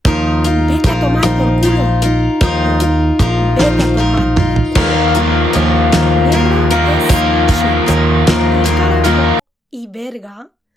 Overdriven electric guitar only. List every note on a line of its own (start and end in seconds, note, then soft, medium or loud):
4.76 6.69 D#3 medium
4.76 6.69 F3 medium
4.76 6.70 A#3 medium
4.76 6.70 D#4 medium
4.76 6.71 A#4 loud
6.72 7.09 D#3 medium
6.72 7.09 F3 medium
6.72 7.09 A#3 medium
6.72 7.09 D#4 medium
6.72 7.08 A#4 medium
7.10 9.03 D#3 medium
7.10 9.03 F3 medium
7.10 9.04 A#3 medium
7.10 9.04 D#4 medium
7.10 9.03 A#4 medium
9.04 9.39 D#3 medium
9.04 9.39 F3 medium
9.04 9.39 A#3 medium
9.04 9.39 D#4 medium
9.04 9.39 A#4 medium